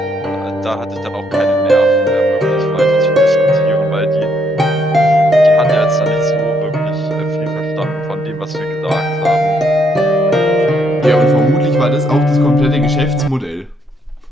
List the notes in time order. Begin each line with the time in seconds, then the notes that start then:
Already playing: G2 A#4 G5
0.24 G2
0.96 A#4
1.31 G2 D5
1.70 C5
2.07 A#4
2.41 D#3 G3 G4
2.79 C5
3.16 C#5
3.48 D#3
4.22 A#4
4.58 D#3 G5
4.94 F5
5.32 D#5
5.65 D#3
5.69 D5
6.06 A#4
6.39 A#4
6.74 D#3
7.11 A#4
7.46 A#4
7.82 D#3
8.54 A#4
8.88 D#3 G5
9.25 F5
9.61 D#5
9.95 G3 D5
10.32 F3 A#4
10.68 D#3
11.03 D3 D4 F#4 C5 F#5
11.38 F#5
11.74 C5
12.11 D3
12.83 F#5
13.20 D3